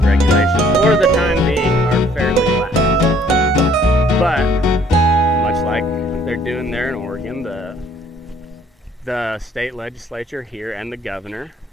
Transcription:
0.01 C#2 C#3 G#3 B3 F4 G#4
0.20 B4
0.28 F2 C#3 G#3 B3 F4 G#4 F5
0.54 F#1 C#3 E3 A3 C#4 F#4
0.59 D#5
0.75 D#5
0.82 C#3 E3 A3 C#4 F#4
1.03 C#5
1.08 C#2 C#3 E3 A3 C#4 F#4
1.14 B4
1.36 C#3 E3 A3 C#4 F#4
1.57 A4
1.63 B1 B2 F#3 A3 D#4 F#4
1.91 B2 F#3 A3 D#4 F#4
2.18 F#1 B2 F#3 A3 D#4 F#4
2.36 B4
2.46 B2 F#3 A3 D#4 F#4
2.72 F#1 C#3 E3 A3 C#4 F#4 E5
2.99 C#3 E3 A3 C#4 F#4 C#5
3.27 C#2 C#3 E3 A3 C#4 F#4 F#5
3.54 C#3 E3 A3 C#4 F#4 E5
3.73 D#5
3.82 B1 B2 F#3 A3 D#4 F#4
4.09 B2 F#3 A3 D#4 F#4
4.36 F#1 B2 F#3 A3 D#4 F#4
4.63 B2 F#3 A3 D#4 F#4
4.90 E2 E3 B3 D#4 G#4 G#5

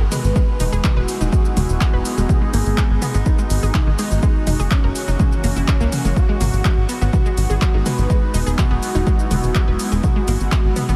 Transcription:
Already playing: D#3 G#3 B3 F#4
0.12 G#3 B4, open hi-hat, mid tom, shaker
0.24 G#1, shaker
0.36 G#3 B3 D#4 E4, kick, shaker
0.60 E1 D#4, open hi-hat, shaker
0.72 E1 G#4, shaker
0.84 F#4, kick, clap, mid tom, shaker
0.97 E1 B4
1.08 open hi-hat, shaker
1.21 E1 D#4, shaker
1.33 G#3, kick, shaker
1.45 shaker
1.57 E1 G#3, open hi-hat, mid tom, shaker
1.69 E1, shaker
1.81 G#3, kick, clap, shaker
1.93 E1 B4
2.05 open hi-hat, shaker
2.18 E1 G#3, shaker
2.29 F#4 G#4, kick, mid tom, shaker
2.42 G#3
2.54 G#1 A#3, open hi-hat, shaker
2.66 G#1, shaker
2.78 G#3, kick, clap, shaker
2.90 G#1
3.02 B3, open hi-hat, mid tom, shaker
3.14 G#1 B3, shaker
3.26 D#4, kick, shaker
3.39 G#3, shaker
3.50 G#1, open hi-hat, shaker
3.63 G#1 G#4, shaker
3.74 kick, clap, mid tom, shaker
3.87 G#1 D#3
3.99 G#3 D#4, open hi-hat, shaker
4.11 G#1, shaker
4.23 E3 G#3 A#3 C#4, kick, shaker
4.47 F#1 D#4, open hi-hat, mid tom, shaker
4.60 F#1 G#4, shaker
4.71 C#4, kick, clap, shaker
4.84 F#1 A#4
4.95 open hi-hat, shaker
5.08 F#1 D#4, shaker
5.20 G#3, kick, mid tom, shaker
5.32 shaker
5.44 F#1 A#3, open hi-hat, shaker
5.56 F#1 E4, shaker
5.68 G#3, kick, clap, shaker
5.80 C#2 A#3, shaker
5.92 open hi-hat, mid tom, shaker
6.05 F#1 G#3, shaker
6.16 G#3 B3 D#4 F#4, kick, shaker
6.29 G#3
6.41 G#1 A#3, open hi-hat, mid tom, shaker
6.53 G#1, shaker
6.65 G#3, kick, clap, shaker
6.77 G#1
6.89 B3, open hi-hat, shaker
7.01 G#1 B3, shaker
7.13 F#4, kick, mid tom, shaker
7.26 G#3, shaker
7.37 G#1, open hi-hat, shaker
7.50 G#1 G#4, shaker
7.62 kick, clap, shaker
7.74 G#1 D#3
7.86 G#3 B4, open hi-hat, mid tom, shaker
7.98 G#1, shaker
8.10 G#3 E4, kick, shaker
8.34 E1 D#4, open hi-hat, shaker
8.46 E1 G#4, shaker
8.58 F#4, kick, clap, mid tom, shaker
8.71 E1 B3
8.83 open hi-hat, shaker
8.95 E1 D#4, shaker
9.07 G#3, kick, shaker
9.19 shaker
9.31 E1 G#3, open hi-hat, mid tom, shaker
9.43 E1, shaker
9.55 G#3, kick, clap, shaker
9.68 E1 B4
9.79 open hi-hat, shaker
9.92 E1 G#3, shaker
10.04 D#3 F#4, kick, mid tom, shaker
10.16 G#3
10.28 G#1 A#3, open hi-hat, shaker
10.40 G#1, shaker
10.52 G#3, kick, clap, shaker
10.65 G#1
10.76 B3, open hi-hat, mid tom, shaker
10.89 G#1 B3, shaker

